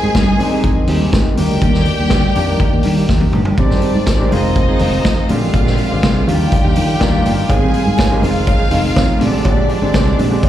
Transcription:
Already playing: D#3 G#3 C4 G#4 A#4 D#5 G#5
0.02 G#2 G3 C4 D#4 G4
0.14 G2 G3 C4 D#4 G4, kick, snare, closed hi-hat, high conga
0.27 muted clean electric guitar stroke
0.38 D#3 G#3 C4 D4, muted clean electric guitar stroke, open hi-hat, low conga
0.45 D#4
0.51 G3 C4 D#4 G4
0.64 F2, kick, closed hi-hat, muted conga
0.77 muted clean electric guitar stroke
0.87 D#2 G3 C4 D#4 G4, open hi-hat, low conga
0.99 D#3 G#3 C4 G4, muted clean electric guitar stroke
1.13 G#2, kick, snare, closed hi-hat, high conga
1.25 muted clean electric guitar stroke, high conga
1.37 D#2 D#3 G3 A#3 D4 G4 D5 G5, open hi-hat, high conga
1.50 D2 G3 A#3 D4 G4
1.62 D#2 G3 A#3 D4 G4, kick, closed hi-hat, muted conga
1.74 muted clean electric guitar stroke, snare
1.85 muted clean electric guitar stroke, open hi-hat, muted conga
1.99 D#2 G3 A#3 D4 G4
2.10 D2 G3 A#3 D4 G4, kick, snare, closed hi-hat, high conga
2.24 muted clean electric guitar stroke
2.35 F2 D#3 A#3 D4 G4, open hi-hat, low conga
2.48 G3 A#3 D4 G4
2.60 kick, closed hi-hat, muted conga
2.73 D#2, muted clean electric guitar stroke
2.83 D#3 G3 A#3 D4 G4, open hi-hat, low conga
2.97 D#3 A#3 D4 G4, muted clean electric guitar stroke
3.09 D#2, kick, snare, high conga
3.21 high tom
3.33 G1 G3 A#3 D4 G4, mid tom, high conga
3.45 G3 A#3 D4 G4, floor tom
3.58 G#1 D#3 G#3 C4 D4 G4 C5 D5, kick, closed hi-hat, muted conga
3.70 G3 C4 D#4 G4, snare
3.81 G3 C4 D#4 G4, open hi-hat
3.95 G#2, muted clean electric guitar stroke
4.07 G#1, kick, snare, closed hi-hat, high conga
4.19 D#3 G3 G#3 C4 D#4 G4 A#4
4.31 F1 D#3 G#3 C4 D#4 F4 G#4 D#5, open hi-hat, low conga
4.45 muted clean electric guitar stroke
4.56 muted clean electric guitar stroke, kick, closed hi-hat, muted conga
4.68 G#3 C4 D#4 G#4
4.79 F1 D#3 G#3 C4 D#4 F4 G#4, open hi-hat, low conga
5.05 F2, kick, snare, closed hi-hat, high conga
5.17 muted clean electric guitar stroke
5.29 A#1 D3 G#3 C4 D4 F4 G4 A#4 D5 F5, open hi-hat, high conga
5.41 A1, muted clean electric guitar stroke
5.54 A#1, muted clean electric guitar stroke, kick, closed hi-hat, muted conga
5.66 G#3 C4 D4 G4, snare
5.78 G#3 C4 D4 G4, open hi-hat, muted conga
5.90 G#1 D3 G#3 C4 G4, muted clean electric guitar stroke
6.03 C2, kick, snare, closed hi-hat, high conga
6.15 G#3 C4 D4 G#4
6.27 D#2 D#3 F3 G3 A#3 D4 F4 G4 D5 F5 G5, open hi-hat, low conga
6.40 muted clean electric guitar stroke
6.52 kick, closed hi-hat, muted conga
6.64 D#2 F3 A#3 D4 G4
6.75 D#3 F3 A#3 D4 G4, open hi-hat, low conga
6.88 muted clean electric guitar stroke
7.00 D#2 D#3 G3 D4 F4, kick, snare, closed hi-hat, high conga
7.25 G1 F3 A#3 D4 G4, open hi-hat, high conga
7.38 muted clean electric guitar stroke
7.49 G#1 D#3 G#3 A#3 C4 G#4 G#5, muted clean electric guitar stroke, kick, closed hi-hat, cowbell, muted conga
7.56 C4
7.62 G3 C4 D#4 G4
7.74 G3 C4 D#4 G4, open hi-hat, muted conga
7.86 G#2, muted clean electric guitar stroke
7.98 G#1, muted clean electric guitar stroke, kick, snare, closed hi-hat, cowbell, high conga
8.10 D#3 G3 G#3 C4 D#4 G4 A#4
8.22 F1 D#3 G#3 C4 D#4 F4 G#4 F5, open hi-hat, low conga
8.35 muted clean electric guitar stroke
8.47 muted clean electric guitar stroke, kick, closed hi-hat, cowbell, muted conga
8.59 G#3 C4 D#4 G#4
8.71 F1 D#3 G#3 C4 D#4 G#4, open hi-hat, low conga
8.83 muted clean electric guitar stroke
8.95 F2, muted clean electric guitar stroke, kick, snare, closed hi-hat, cowbell, high conga
9.07 muted clean electric guitar stroke
9.19 A#1 D3 G#3 C4 D4 G4 D5, open hi-hat, high conga
9.32 A1, muted clean electric guitar stroke
9.45 A#1, kick, closed hi-hat, cowbell, muted conga
9.57 G#3 C4 D4 G4
9.69 G#3 C4 D4 G4, open hi-hat, muted conga
9.81 G#1 D3 G#3 C4 G4, muted clean electric guitar stroke
9.94 C2, kick, snare, closed hi-hat, cowbell, high conga
10.06 G#3 C4 D4 G#4
10.18 A#1 G#3 C4 D4 G4, open hi-hat, low conga
10.30 D3 G#3 C4 G4, muted clean electric guitar stroke
10.43 muted clean electric guitar stroke, kick, closed hi-hat, cowbell, muted conga

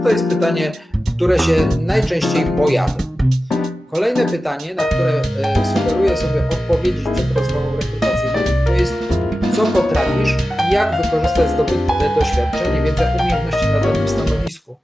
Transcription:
0.09 F3 G3 A#3 D4 F4, closed hi-hat
0.30 closed hi-hat
0.42 closed hi-hat
0.73 closed hi-hat
0.94 A2
1.06 A#2, closed hi-hat
1.26 C#2
1.38 E2, closed hi-hat
1.58 G#2 E3 G#3 A#3 C#4 F#4, closed hi-hat
1.70 A#2, closed hi-hat
1.90 C3
2.02 D#3, closed hi-hat
2.21 C#3 F3 G#3 C4 D#4 F4, closed hi-hat
2.35 D3, closed hi-hat
2.46 D#3
2.57 D3
2.67 C3, closed hi-hat
2.87 D3, closed hi-hat
2.99 D#3, closed hi-hat
3.19 C3
3.31 closed hi-hat
3.50 F3 B3 D4 D#4 G4, closed hi-hat
3.64 closed hi-hat
3.95 closed hi-hat
4.15 F3 B3 D4 D#4 G4, closed hi-hat
4.28 closed hi-hat
4.59 closed hi-hat
4.78 A#4 D#5, closed hi-hat
4.91 C3, kick, ride
5.23 G#2, kick, hi-hat pedal, ride
5.44 G5, ride
5.55 G2 B3 D#4 E4 G#4, kick, ride
5.76 A#3 D4 D#4 G4 F5, snare, ride
5.87 D#2, hi-hat pedal
6.07 A#4 D#5, kick, ride
6.20 C2, kick, snare, ride
6.40 kick
6.51 A#1, kick, hi-hat pedal, ride
6.72 kick, ride
6.84 G#1, kick, ride
7.05 A#3 D#4 E4 G#4
7.16 C2, kick, hi-hat pedal, ride
7.36 G#4 C5, ride
7.48 F1, kick, ride
7.81 A1, kick, hi-hat pedal, ride
8.02 D#5, snare, ride
8.13 A#1
8.25 snare
8.34 G#3 A#3 D#4 G4 D5, snare
8.46 C2, kick, hi-hat pedal, ride
8.66 F4 A#4, ride
8.78 D2, kick, ride
8.90 snare
9.00 snare
9.09 F2 G#3 C4 E4 F4, hi-hat pedal, mid tom
9.21 floor tom
9.31 muted upright bass stroke, high tom
9.41 G2 A#3 B3 D#4 F4, snare
9.53 snare
9.64 snare
9.74 D#2 C#5, snare, hi-hat pedal
9.94 A#4 D#5, muted upright bass stroke, kick, crash
10.06 C2 A#3 D4 D#4 G4, kick
10.38 G2, kick, hi-hat pedal, ride
10.50 F#5
10.59 G5, ride
10.71 F2, kick, ride
10.82 E5
10.92 F5
11.03 D#2, kick, snare, hi-hat pedal, ride
11.24 C5 F5, kick, ride
11.35 D2 C4 D4 F4 G#4, kick, ride
11.67 F2 C4 D4 F4 G4, kick, hi-hat pedal, ride
11.88 B4 G#5, kick, ride
12.00 G2, kick, ride
12.21 G5, kick, ride
12.32 D2, hi-hat pedal
12.53 A#4 D#5, muted upright bass stroke, snare, ride
12.64 C2 A#3 D4 D#4 G4, kick, ride
12.85 snare
12.97 B1 F5, kick, hi-hat pedal, ride
13.18 G5, ride
13.29 A#1 F5, kick, ride
13.33 A#4
13.53 D#5
13.62 G#1, kick, hi-hat pedal, ride
13.81 A#3 C#4 F4 G4 C#5, ride
13.85 A#4
13.94 G1, kick, ride
14.05 snare
14.16 snare
14.26 A#1, kick, hi-hat pedal, ride
14.36 G1

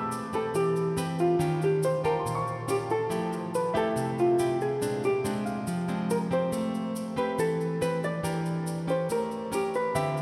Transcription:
Already playing: A3 C4 G4 B4 A5 D6
0.00 E6
0.12 shaker
0.33 C4 G4 A4 B4, shaker
0.54 E3 G4, shaker
0.76 shaker
0.97 C4 G4 B4, shaker
1.19 F4, shaker
1.39 D#3 C#4 F4 G4, shaker
1.62 G4, shaker
1.83 C5, shaker
2.04 C#4 F4 G4 A#4 A5, shaker
2.19 C6
2.25 A#2, shaker
2.35 C#6
2.47 shaker
2.68 C#4 F4 G4, shaker
2.90 A4, shaker
3.10 F3 A3 E4 G4, shaker
3.33 shaker
3.55 B4, shaker
3.74 A3 E4 G4 A4 E5, shaker
3.96 C3, shaker
4.19 F4, shaker
4.39 A3 E4 G4, shaker
4.61 G#4, shaker
4.81 A#2 G#3 C4 D4, shaker
5.04 G4, shaker
5.24 G#3 C4 D4, shaker
5.45 F5, shaker
5.67 F3, shaker
5.88 G#3 C4 D4, shaker
6.10 A#4, shaker
6.31 C4 G4 C5, shaker
6.52 A3, shaker
6.74 shaker
6.96 shaker
7.16 C4 G4 B4, shaker
7.38 E3 A4, shaker
7.61 shaker
7.81 C4 G4 B4, shaker
8.04 D5, shaker
8.23 E3 D4 G4 A#4, shaker
8.46 shaker
8.67 shaker
8.88 C#4 G4 C5, shaker
9.10 A3 A#4, shaker
9.31 shaker
9.52 C#4 G4 A#4, shaker
9.74 B4, shaker
9.95 D3 C4 F4 G4 E5, shaker
10.17 shaker

